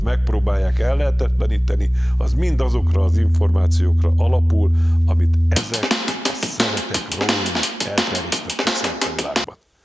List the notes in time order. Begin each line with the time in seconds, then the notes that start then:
0.05 B1
2.81 E2
5.56 kick, closed hi-hat
5.74 closed hi-hat
5.83 snare
5.91 snare, closed hi-hat
6.08 kick, snare, closed hi-hat
6.25 snare, closed hi-hat
6.43 kick, closed hi-hat
6.60 snare, closed hi-hat
6.77 closed hi-hat
6.94 kick, closed hi-hat
7.12 closed hi-hat
7.21 snare
7.29 snare, closed hi-hat
7.46 closed hi-hat
7.55 snare
7.63 closed hi-hat
7.80 kick, closed hi-hat
7.98 snare, closed hi-hat
8.07 kick
8.15 closed hi-hat
8.32 kick, closed hi-hat
8.50 closed hi-hat
8.59 snare
8.67 snare, closed hi-hat
8.84 kick, snare, closed hi-hat
9.02 snare, closed hi-hat
9.19 kick, closed hi-hat
9.36 snare, closed hi-hat